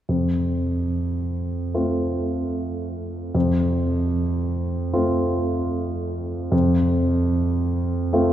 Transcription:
0.09 F2
1.74 A3 C4 F4
3.35 F2
4.93 A3 C4 F4
6.52 F2
8.13 A3 C4 F4

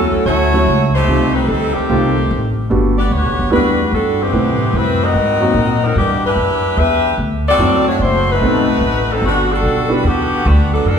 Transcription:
Already playing: F#3 A3 C#4 E4 F#4 A4
0.12 muted upright bass stroke
0.26 D2 A3 E4 F#4 C#5
0.53 F#3 A3 C#4 E4 F#4
0.67 C#2
0.95 A3 D#4 G4 C5
1.07 C2 G3 A3 C4 D#4 F4
1.34 G3 C4 D#4 B4
1.48 D2 G3 C4 D#4 A4
1.74 D#3 A3 C4 G4, muted upright bass stroke
1.89 C2 G3 A3 C4 D#4 F4
2.31 A1
2.70 G1 G3 A3 B3 D4 F#4
2.98 B3 F#4 G4 D5
3.11 D2 B3 F#4 G4 C#5
3.25 B1
3.39 G1
3.50 E2 G3 A3 B3 D4 E4 F#4 B4
3.54 D4
3.92 G2 G3 D4 F#4 A4
4.22 E3 B3 C4 G4
4.33 A2 C3 G3 A3 E4 B4
4.73 F#2 B4
4.77 G3 C4 E4
5.05 C4 F#4 A#4 D#5
5.14 G#2
5.41 F#3 A#3 C4 D#4 F#4
5.54 A#2
5.85 F#3 C4 D#4 A#4
5.96 G2 E3 B3 D4 G4
6.26 D4 E4 G4 B4
6.36 F#2
6.77 E2 D4 G4 B4 E5
7.18 D2
7.48 C4 F#4 A4 D5
7.58 F#2 F#3 A3 C4 E4 F#4
7.88 A3 D4 F#4 C#5
7.99 F#1
8.03 A3 E4 F#4 C5
8.31 A3 D#4 F#4 B4
8.40 B1 A3 B3 C4 D#4 A4
8.81 A1
9.12 F#3 C4 D#4 A4
9.22 G1
9.26 D3 G3 B3 F#4
9.53 G3 D4 F#4 A4
9.63 B1
9.88 G3 B3 D4 E4 F#4
9.93 G3 D4 F#4 B4
10.04 E2 D3 F#4
10.08 B3 G4
10.45 D2 D3 G3 B3 F#4
10.73 F#3 B3 D4 A4
10.85 F#2 E3 D4 A4 A#4

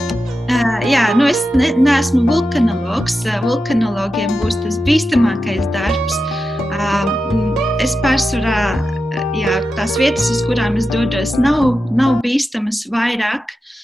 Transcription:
Already playing: F4 C#5
0.10 A#1 A#2
0.31 A#4
0.55 F4
0.83 F3 G#4
1.08 G#4
1.28 F4
1.33 A#4
1.54 F2
2.27 F3 F4
2.72 F4
2.98 A#1 A#2
3.43 F4
3.70 F3
4.13 D4
4.29 F4
4.42 F2
4.85 G#2
5.14 G2 C3
5.57 F2 D3
5.86 D#2 D#3 C#5
6.12 D#5
6.31 G4
6.59 G3 C#5
7.02 A#4
7.07 D#5
7.30 A#1 A#2
7.56 D#5
8.03 G3 G4
8.47 A#4
8.73 D#2 D#3
9.17 G4
9.44 G3 A#4
9.72 C#5
9.89 A#4
9.96 A#4
10.17 A#1 A#2 A#4
10.90 D3
11.33 C3
11.61 A#1 A#2
12.06 F4

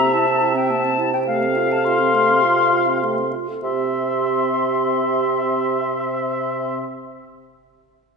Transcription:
Already playing: C3 G4 E5 A#5
0.00 C4
0.13 E4 A5
0.27 G4
0.41 E4
0.55 C4 G5
0.70 A#3 A5
0.84 C4
0.99 E4
1.13 G4 G5
1.27 A3 A4 F5
1.42 C4
1.56 F4
1.71 A4 A5
1.85 F4 C6
2.00 C4
2.14 A3
2.28 C4
2.43 F4
2.58 A4
2.73 F4
2.87 C4
3.03 A3 A4
3.18 C4
3.33 F4
3.48 A4
3.63 C3 C4 G4 E5 C6

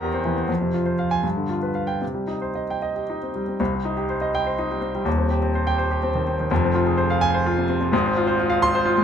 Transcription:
Already playing: E2 E3 G4 A#4 C5 G5 A#5
0.02 G4
0.13 C4
0.25 E3
0.37 C4
0.49 F2
0.61 C3
0.74 F4
0.86 C5
0.99 F5
1.11 G#5
1.23 G2
1.36 D3
1.49 F4
1.63 B4
1.75 F5
1.87 G5
2.02 C3
2.14 G3
2.27 D#4
2.42 C5
2.55 D#5
2.70 G5
2.82 D#5
2.96 G4
3.10 D#4
3.23 C4
3.36 G3
3.48 C4
3.60 C2 C3
3.74 C4
3.85 D#4
3.97 G4
4.10 C5
4.22 D#5
4.35 G5
4.46 C5
4.59 D#4
4.71 G3
4.81 C4
4.95 G3
5.05 D#1 D#2
5.18 C4
5.30 G4
5.42 C4
5.55 C5
5.67 G5
5.78 C5
5.91 G4
6.03 C4
6.15 D#3
6.27 C4
6.40 D#3
6.51 F1 F2
6.64 C4
6.75 F4
6.87 G#4
6.97 C5
7.10 F5
7.21 G#5
7.34 C5
7.46 F4
7.58 C3
7.69 C4
7.81 C3
7.92 G#1 G#2
8.06 C4
8.17 F4
8.27 C5
8.39 F4
8.50 F5
8.62 C6
8.75 C5
8.85 F4
8.97 G#3

